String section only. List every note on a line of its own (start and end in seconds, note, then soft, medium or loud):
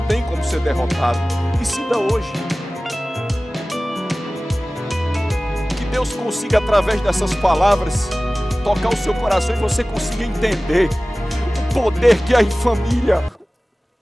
0.00 3.27 F4 medium
0.11 3.28 C#3 medium
0.11 3.28 C4 medium
3.30 6.47 D3 medium
3.30 12.87 G#3 medium
3.30 6.48 E4 medium
6.50 9.67 B2 medium
6.50 9.67 F#4 medium
9.72 12.88 D#3 medium
9.72 12.89 F4 medium
12.90 13.28 C#3 medium
12.90 13.28 C4 medium
12.90 13.28 F4 medium